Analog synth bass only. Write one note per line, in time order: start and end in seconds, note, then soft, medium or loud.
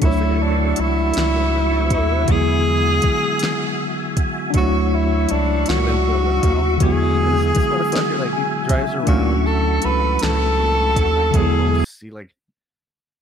0.03 0.74 D2 loud
0.79 1.12 C#2 medium
1.17 1.93 C#2 medium
1.92 2.25 D#2 medium
2.29 3.00 E2 loud
3.05 3.12 E2 soft
4.55 5.26 D2 loud
5.31 5.65 C#2 medium
5.69 6.40 C#2 loud
6.44 6.78 D#2 medium
6.82 7.53 E2 loud
7.57 7.65 E2 soft
9.08 9.79 D2 loud
9.85 10.18 C#2 medium
10.23 10.99 C#2 medium
10.97 11.31 D#2 medium
11.35 11.85 E2 loud